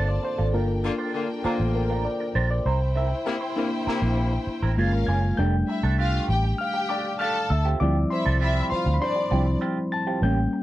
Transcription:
Already playing: G1 A#3 C4 D4 F4 A4 A#4 C5 D5 A5
0.09 D5
0.23 C5, muted clean electric guitar stroke
0.38 G#1 D4 F4 A4
0.53 G1 A#3 D4 F4 A4 A#4 G5
0.68 muted clean electric guitar stroke
0.84 D3 A#3 F4, muted clean electric guitar stroke
0.98 D4 F4 C5
1.14 D3 A#3 F4, muted clean electric guitar stroke
1.44 D3 A#3 D4 F4 A4 A#4 C5, muted fingered electric bass stroke
1.60 A1
1.75 A#4, muted clean electric guitar stroke
1.90 D4 F4 A#4
2.05 D5, muted clean electric guitar stroke
2.20 muted clean electric guitar stroke
2.35 A#1 D4 F4 A#4 C5
2.51 D5, muted clean electric guitar stroke
2.66 C2 C4 E4 A#4 C5 G5
2.81 muted clean electric guitar stroke
2.95 C4 E4 A#4 E5
3.11 muted clean electric guitar stroke
3.26 C3 A#3 E4, muted clean electric guitar stroke
3.41 C4 E4 C5
3.56 C3 A#3 D4 E4, muted clean electric guitar stroke
3.86 C3 A#3 C4 E4 A#4, muted fingered electric bass stroke
4.02 A#1
4.17 muted clean electric guitar stroke
4.32 muted clean electric guitar stroke
4.47 muted fingered electric bass stroke
4.62 A1 C4 E4 A#4
4.77 F#1 G#3 A#3 C#4 F4 G#4 A#4 F5
4.92 G#1, muted clean electric guitar stroke
5.07 F#1 A#3 F4 G#4 G#5 G#6
5.24 muted clean electric guitar stroke
5.37 F1 G3 A3 D4 G4 G5 G6
5.68 E4 E5, muted clean electric guitar stroke
5.83 C2 A3 D4 A4
5.98 A3 D4 F4 G4 F5
6.28 A1 G4 G5, muted clean electric guitar stroke
6.43 muted clean electric guitar stroke
6.58 G4 F5 G5 F6
6.74 muted clean electric guitar stroke
6.89 A3 D4 G4 D5 D6
7.05 muted clean electric guitar stroke
7.19 A3 D4 G4 A4 F5 A5 F6
7.50 D2 E5 E6, muted clean electric guitar stroke
7.65 C4 F4 G4
7.80 D2 F3 G3 C4 E4 F4 G4 D5 D6
8.10 E4 C5 E5 C6, muted clean electric guitar stroke
8.26 C2 C4 F4 A4
8.40 C4 E4 F4 G4 E5
8.63 B5
8.70 F4 C5 F5 C6, muted clean electric guitar stroke, muted fingered electric bass stroke
8.86 D2, muted clean electric guitar stroke
8.94 B5
9.01 D4 C5 D5 C6, muted clean electric guitar stroke
9.16 muted clean electric guitar stroke
9.31 C2 F3 G3 C4 E4 F4 G4
9.46 muted clean electric guitar stroke
9.61 C4 F4 G4
9.92 A5 A6, muted clean electric guitar stroke
10.07 C4 F4 G4
10.22 A1 G3 A#3 C#4 G4 G5 G6
10.53 muted clean electric guitar stroke

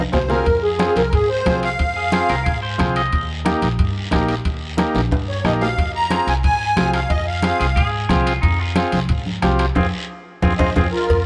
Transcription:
0.12 C2 C4 F4 G#4 C5, bombo low, bombo rim, low conga, low timbale, short guiro
0.29 C4 F4 G#4 A#4, low conga, low timbale, short guiro
0.45 F2, bombo low, high conga, high timbale, long guiro
0.63 G#4
0.79 C4 F4 G#4, bombo rim, high conga, high timbale, short guiro
0.96 C2 A#4, high conga, high timbale, short guiro
1.12 G#2 G#4, bombo low, high conga, high timbale, long guiro
1.29 C5
1.46 C2 C4 F4 G#4, bombo low, bombo rim, high conga, high timbale, low timbale, short guiro
1.63 F5, high timbale, short guiro
1.79 F2, bombo low, high conga, high timbale, long guiro
1.96 G#4
2.12 C4 F4 G#4, bombo rim, high conga, high timbale, short guiro
2.29 C2 A#4, high timbale, short guiro
2.45 G#2 G#4, bombo low, high conga, high timbale, long guiro
2.63 C5
2.78 C2 C4 F4 G#4, bombo low, bombo rim, high conga, low conga, high timbale, short guiro
2.96 D#5, high timbale, short guiro
3.12 D#2, bombo low, high conga, high timbale, long guiro
3.45 A#3 D#4 G4, bombo rim, high conga, high timbale, short guiro
3.62 A#1, high conga, high timbale, short guiro
3.79 G2, bombo low, high conga, high timbale, long guiro
4.11 A#1 A#3 D#4 G4, bombo low, bombo rim, high conga, high timbale, low timbale, short guiro
4.29 high timbale, short guiro
4.45 D#2, bombo low, high conga, high timbale, long guiro
4.77 A#3 D#4 G4, bombo rim, high conga, high timbale, short guiro
4.95 A#1, high conga, high timbale, short guiro
5.11 G2, bombo low, high conga, high timbale, long guiro
5.29 C#5
5.44 A#1 A#3 D#4 G4 D#5, bombo rim, high conga, low conga, short guiro
5.61 F5, low timbale, short guiro
5.78 F2, bombo low, high conga, high timbale, long guiro
5.95 A#5
6.10 C4 F4 G#4, bombo rim, high conga, high timbale, short guiro
6.27 C2 G#5, high timbale, short guiro
6.43 G#2 G#5, bombo low, high conga, high timbale, long guiro
6.76 C2 C4 F4 G#4, bombo rim, high conga, high timbale, low timbale, short guiro
6.93 F5, bombo rim, high timbale, short guiro
7.10 F2 D#5, bombo low, high conga, high timbale, long guiro
7.27 F5
7.42 C4 F4 G#4, bombo rim, high conga, high timbale, short guiro
7.60 C2 G#4, high timbale, short guiro
7.76 G#2 G#4, bombo low, high conga, high timbale, long guiro
8.09 C2 C4 F4 G#4, bombo low, bombo rim, high conga, low conga, high timbale, short guiro
8.14 G4
8.26 F4, high timbale, short guiro
8.42 F2 D#4, bombo low, high conga, high timbale, long guiro
8.59 F4
8.76 C4 F4 G#4, bombo rim, high conga, high timbale, short guiro
8.92 C2, high conga, high timbale, short guiro
9.09 G#2, bombo low, high conga, high timbale, long guiro
9.26 high conga
9.42 C2 C4 F4 G4, bombo rim, high conga, high timbale, low timbale, short guiro
9.59 bombo rim, high timbale, short guiro
9.75 F2 C4 F4 G#4, bombo low, high conga, high timbale, long guiro
10.42 F2 C4 F4 G#4, bombo low, high conga, high timbale, long guiro
10.57 F2 C4 F4 G#4 C5 D#5, bombo low, high conga, high timbale, long guiro
10.75 F2 C4 F4 G#4 C5, bombo low, high conga, high timbale, long guiro
10.92 F4 A#4
11.09 F2, bombo low, cowbell, long guiro

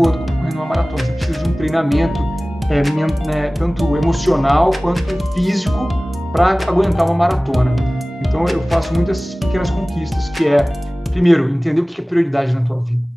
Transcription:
Already playing: C3 G3 A#3 C4 D#4 A#4
0.03 C2 C3 G3 A#3 D#4 D#5 F5, kick, closed hi-hat
0.28 C3 F5, kick
0.51 closed hi-hat
0.74 C2 D#5, kick
0.98 C5, clap, closed hi-hat
1.21 C2 D#5, kick, clap, closed hi-hat
1.33 D#5, clap, closed hi-hat
1.44 C2 C3 G3 A#3 F4, kick, closed hi-hat
1.68 closed hi-hat
1.90 G1 D3 G3 A#3 D4 F4 D5 A#5, kick, closed hi-hat
2.15 G1 F5, kick
2.38 D2 G#5, closed hi-hat
2.62 G1 G5, kick, closed hi-hat
2.85 A#5, clap, closed hi-hat
2.97 D5
3.09 G1 G5, kick, closed hi-hat
3.17 F5, closed hi-hat
3.25 closed hi-hat
3.32 closed hi-hat
3.56 G1, kick, closed hi-hat
3.78 G1 D3 G3 A#3 F4 D5 A#5, kick, closed hi-hat
4.03 G1 F5, kick
4.14 cross-stick
4.26 closed hi-hat
4.50 G1 D5, kick
4.73 A#4, clap, closed hi-hat
4.96 G1, kick, cross-stick, clap, closed hi-hat
5.08 D5, clap
5.20 G1 C6, kick, closed hi-hat
5.26 closed hi-hat
5.32 closed hi-hat
5.38 closed hi-hat
5.43 A#5, open hi-hat
5.65 C2 C3 G3 A#3 C4 D#4 D#5 C6, kick, closed hi-hat
5.90 C2 F5, kick
6.13 D#2 A#5, closed hi-hat
6.37 C2 G5 G#5, kick, closed hi-hat
6.60 A#5, clap, closed hi-hat
6.73 D#5
6.84 G2 G5, kick, closed hi-hat
6.92 G5, closed hi-hat
7.00 closed hi-hat
7.07 closed hi-hat
7.31 C3, kick, closed hi-hat
7.53 C2 C3 G3 A#3 D#4 D#5 F5, kick, closed hi-hat
7.78 C3 F5, kick
8.01 closed hi-hat
8.24 C2 D#5, kick
8.48 C5, clap, closed hi-hat
8.71 C2 D#5, kick, clap, closed hi-hat
8.83 D#5, clap, closed hi-hat
8.94 C2 C3 G3 A#3 F4, kick, closed hi-hat
9.18 closed hi-hat
9.40 G1 D3 G3 A#3 D4 F4 A#4 D5 A#5, kick, closed hi-hat
9.65 G1 F5, kick
9.89 D2 G#5, closed hi-hat
10.12 G1 G5, kick, closed hi-hat
10.35 A#5, clap, closed hi-hat
10.47 D5
10.59 G1 G5, kick, closed hi-hat
10.67 F5, closed hi-hat
10.75 closed hi-hat
10.82 closed hi-hat
11.06 G1, kick, closed hi-hat

